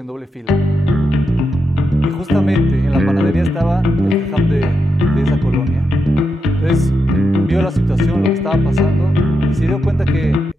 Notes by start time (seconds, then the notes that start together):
0.49 G1 G3
0.88 D2 F3
1.14 D3
1.28 A#1
1.39 C3
1.53 F1
1.78 D3
1.92 D2
2.04 E3
2.18 muted fingered electric bass stroke
2.30 G2 D3
2.56 C2 E3
2.95 G2 C3
3.21 E3
3.34 E2
3.46 D3
3.60 A#1
3.85 E3
3.98 G2
4.12 G3
4.25 muted fingered electric bass stroke
4.37 A1 E3
4.63 G1, muted clean electric guitar stroke
5.01 D2 F3
5.28 D3
5.42 A#1
5.54 C3
5.67 F1
5.92 D3
6.06 D2
6.18 E3
6.33 muted fingered electric bass stroke
6.45 G1 D3
6.70 C2 E3
7.09 G2 C3
7.35 E3
7.50 E2
7.61 D3
7.76 A#1
8.00 E3
8.14 G2
8.26 G3
8.40 muted fingered electric bass stroke
8.52 C2 E3
8.78 G1 G3
9.17 D2 F3
9.43 D3
9.57 A#1
9.69 C3
9.83 F1
10.08 D3
10.23 D2
10.34 E3